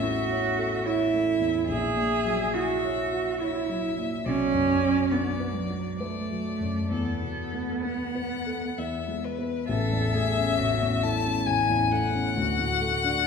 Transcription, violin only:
0, 0, Header, 1, 2, 480
1, 0, Start_track
1, 0, Key_signature, 3, "major"
1, 0, Tempo, 831025
1, 969, Time_signature, 3, 2, 24, 8
1, 969, Tempo, 863309
1, 3369, Tempo, 923077
1, 5289, Tempo, 894188
1, 7212, End_track
2, 0, Start_track
2, 0, Title_t, "Violin"
2, 0, Program_c, 0, 40
2, 0, Note_on_c, 0, 76, 65
2, 471, Note_off_c, 0, 76, 0
2, 498, Note_on_c, 0, 76, 61
2, 963, Note_off_c, 0, 76, 0
2, 968, Note_on_c, 0, 76, 56
2, 1443, Note_off_c, 0, 76, 0
2, 1451, Note_on_c, 0, 76, 58
2, 1923, Note_off_c, 0, 76, 0
2, 1932, Note_on_c, 0, 76, 57
2, 2404, Note_on_c, 0, 74, 50
2, 2412, Note_off_c, 0, 76, 0
2, 2869, Note_off_c, 0, 74, 0
2, 2872, Note_on_c, 0, 74, 50
2, 3355, Note_off_c, 0, 74, 0
2, 3373, Note_on_c, 0, 74, 50
2, 3841, Note_off_c, 0, 74, 0
2, 3852, Note_on_c, 0, 69, 42
2, 4278, Note_off_c, 0, 69, 0
2, 4330, Note_on_c, 0, 78, 63
2, 4819, Note_on_c, 0, 76, 48
2, 4827, Note_off_c, 0, 78, 0
2, 5059, Note_on_c, 0, 71, 46
2, 5066, Note_off_c, 0, 76, 0
2, 5284, Note_off_c, 0, 71, 0
2, 5287, Note_on_c, 0, 76, 83
2, 6014, Note_on_c, 0, 81, 83
2, 6022, Note_off_c, 0, 76, 0
2, 6243, Note_on_c, 0, 80, 79
2, 6251, Note_off_c, 0, 81, 0
2, 6485, Note_on_c, 0, 78, 85
2, 6493, Note_off_c, 0, 80, 0
2, 7212, Note_off_c, 0, 78, 0
2, 7212, End_track
0, 0, End_of_file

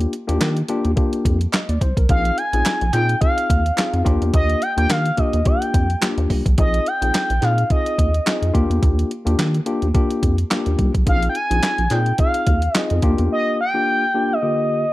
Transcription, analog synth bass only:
0, 0, Header, 1, 2, 480
1, 0, Start_track
1, 0, Key_signature, -3, "major"
1, 0, Tempo, 560748
1, 1792, Time_signature, 4, 2, 24, 8
1, 12772, End_track
2, 0, Start_track
2, 0, Title_t, "Analog synth bass"
2, 0, Program_c, 0, 38
2, 248, Note_on_c, 0, 39, 105
2, 330, Note_off_c, 0, 39, 0
2, 351, Note_on_c, 0, 51, 97
2, 539, Note_off_c, 0, 51, 0
2, 727, Note_on_c, 0, 39, 97
2, 809, Note_off_c, 0, 39, 0
2, 1071, Note_on_c, 0, 41, 97
2, 1259, Note_off_c, 0, 41, 0
2, 1446, Note_on_c, 0, 39, 81
2, 1529, Note_off_c, 0, 39, 0
2, 1552, Note_on_c, 0, 36, 94
2, 1657, Note_off_c, 0, 36, 0
2, 1685, Note_on_c, 0, 35, 80
2, 1768, Note_off_c, 0, 35, 0
2, 1793, Note_on_c, 0, 34, 122
2, 1980, Note_off_c, 0, 34, 0
2, 2167, Note_on_c, 0, 34, 105
2, 2249, Note_off_c, 0, 34, 0
2, 2411, Note_on_c, 0, 34, 92
2, 2491, Note_off_c, 0, 34, 0
2, 2512, Note_on_c, 0, 46, 99
2, 2699, Note_off_c, 0, 46, 0
2, 2994, Note_on_c, 0, 39, 95
2, 3180, Note_off_c, 0, 39, 0
2, 3368, Note_on_c, 0, 41, 86
2, 3449, Note_off_c, 0, 41, 0
2, 3473, Note_on_c, 0, 39, 106
2, 3578, Note_off_c, 0, 39, 0
2, 3609, Note_on_c, 0, 40, 85
2, 3690, Note_off_c, 0, 40, 0
2, 3713, Note_on_c, 0, 39, 115
2, 3900, Note_off_c, 0, 39, 0
2, 4086, Note_on_c, 0, 39, 110
2, 4169, Note_off_c, 0, 39, 0
2, 4191, Note_on_c, 0, 51, 93
2, 4378, Note_off_c, 0, 51, 0
2, 4567, Note_on_c, 0, 39, 89
2, 4649, Note_off_c, 0, 39, 0
2, 4915, Note_on_c, 0, 41, 92
2, 5101, Note_off_c, 0, 41, 0
2, 5287, Note_on_c, 0, 39, 89
2, 5369, Note_off_c, 0, 39, 0
2, 5393, Note_on_c, 0, 36, 92
2, 5498, Note_off_c, 0, 36, 0
2, 5528, Note_on_c, 0, 35, 88
2, 5610, Note_off_c, 0, 35, 0
2, 5633, Note_on_c, 0, 34, 127
2, 5820, Note_off_c, 0, 34, 0
2, 6008, Note_on_c, 0, 34, 103
2, 6089, Note_off_c, 0, 34, 0
2, 6250, Note_on_c, 0, 34, 88
2, 6331, Note_off_c, 0, 34, 0
2, 6356, Note_on_c, 0, 46, 108
2, 6541, Note_off_c, 0, 46, 0
2, 6835, Note_on_c, 0, 39, 96
2, 7021, Note_off_c, 0, 39, 0
2, 7209, Note_on_c, 0, 41, 91
2, 7290, Note_off_c, 0, 41, 0
2, 7316, Note_on_c, 0, 39, 99
2, 7419, Note_off_c, 0, 39, 0
2, 7446, Note_on_c, 0, 40, 89
2, 7529, Note_off_c, 0, 40, 0
2, 7556, Note_on_c, 0, 39, 122
2, 7742, Note_off_c, 0, 39, 0
2, 7929, Note_on_c, 0, 39, 109
2, 8011, Note_off_c, 0, 39, 0
2, 8034, Note_on_c, 0, 51, 100
2, 8221, Note_off_c, 0, 51, 0
2, 8410, Note_on_c, 0, 39, 85
2, 8491, Note_off_c, 0, 39, 0
2, 8755, Note_on_c, 0, 41, 90
2, 8941, Note_off_c, 0, 41, 0
2, 9130, Note_on_c, 0, 39, 87
2, 9211, Note_off_c, 0, 39, 0
2, 9235, Note_on_c, 0, 36, 90
2, 9339, Note_off_c, 0, 36, 0
2, 9369, Note_on_c, 0, 35, 81
2, 9450, Note_off_c, 0, 35, 0
2, 9473, Note_on_c, 0, 34, 120
2, 9660, Note_off_c, 0, 34, 0
2, 9850, Note_on_c, 0, 34, 110
2, 9931, Note_off_c, 0, 34, 0
2, 10087, Note_on_c, 0, 34, 90
2, 10169, Note_off_c, 0, 34, 0
2, 10193, Note_on_c, 0, 46, 93
2, 10380, Note_off_c, 0, 46, 0
2, 10675, Note_on_c, 0, 39, 86
2, 10860, Note_off_c, 0, 39, 0
2, 11051, Note_on_c, 0, 41, 90
2, 11132, Note_off_c, 0, 41, 0
2, 11153, Note_on_c, 0, 39, 96
2, 11257, Note_off_c, 0, 39, 0
2, 11291, Note_on_c, 0, 40, 91
2, 11372, Note_off_c, 0, 40, 0
2, 12772, End_track
0, 0, End_of_file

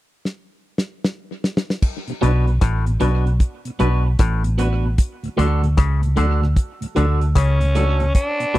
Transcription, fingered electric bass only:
0, 0, Header, 1, 2, 480
1, 0, Start_track
1, 0, Key_signature, 2, "minor"
1, 0, Tempo, 790514
1, 1108, Time_signature, 4, 2, 24, 8
1, 5213, End_track
2, 0, Start_track
2, 0, Title_t, "Fingered electric bass"
2, 0, Program_c, 0, 33
2, 1353, Note_on_c, 0, 35, 99
2, 1577, Note_off_c, 0, 35, 0
2, 1592, Note_on_c, 0, 33, 79
2, 1816, Note_off_c, 0, 33, 0
2, 1832, Note_on_c, 0, 35, 94
2, 2056, Note_off_c, 0, 35, 0
2, 2310, Note_on_c, 0, 35, 87
2, 2535, Note_off_c, 0, 35, 0
2, 2547, Note_on_c, 0, 33, 100
2, 3003, Note_off_c, 0, 33, 0
2, 3269, Note_on_c, 0, 38, 98
2, 3495, Note_off_c, 0, 38, 0
2, 3511, Note_on_c, 0, 37, 88
2, 3736, Note_off_c, 0, 37, 0
2, 3751, Note_on_c, 0, 38, 95
2, 3976, Note_off_c, 0, 38, 0
2, 4231, Note_on_c, 0, 38, 86
2, 4456, Note_off_c, 0, 38, 0
2, 4468, Note_on_c, 0, 37, 109
2, 4924, Note_off_c, 0, 37, 0
2, 5193, Note_on_c, 0, 35, 88
2, 5213, Note_off_c, 0, 35, 0
2, 5213, End_track
0, 0, End_of_file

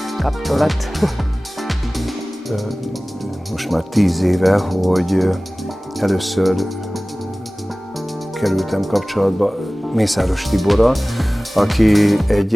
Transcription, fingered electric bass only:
0, 0, Header, 1, 2, 480
1, 0, Start_track
1, 0, Tempo, 500000
1, 193, Time_signature, 4, 2, 24, 8
1, 11927, End_track
2, 0, Start_track
2, 0, Title_t, "Fingered electric bass"
2, 0, Program_c, 0, 33
2, 189, Note_on_c, 0, 39, 97
2, 287, Note_off_c, 0, 39, 0
2, 431, Note_on_c, 0, 39, 83
2, 528, Note_off_c, 0, 39, 0
2, 910, Note_on_c, 0, 39, 92
2, 1008, Note_off_c, 0, 39, 0
2, 1039, Note_on_c, 0, 34, 82
2, 1348, Note_off_c, 0, 34, 0
2, 1758, Note_on_c, 0, 34, 94
2, 1844, Note_off_c, 0, 34, 0
2, 1872, Note_on_c, 0, 34, 94
2, 1969, Note_off_c, 0, 34, 0
2, 9792, Note_on_c, 0, 36, 94
2, 9889, Note_off_c, 0, 36, 0
2, 10035, Note_on_c, 0, 36, 89
2, 10130, Note_off_c, 0, 36, 0
2, 10512, Note_on_c, 0, 36, 88
2, 10608, Note_off_c, 0, 36, 0
2, 10638, Note_on_c, 0, 46, 81
2, 10948, Note_off_c, 0, 46, 0
2, 11119, Note_on_c, 0, 45, 78
2, 11205, Note_off_c, 0, 45, 0
2, 11356, Note_on_c, 0, 39, 97
2, 11443, Note_off_c, 0, 39, 0
2, 11713, Note_on_c, 0, 41, 95
2, 11809, Note_off_c, 0, 41, 0
2, 11927, End_track
0, 0, End_of_file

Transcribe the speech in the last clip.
kapcsolat? Hát, most már tíz éve, hogy először kerültem kapcsolatba Mészáros Tiborral, aki egy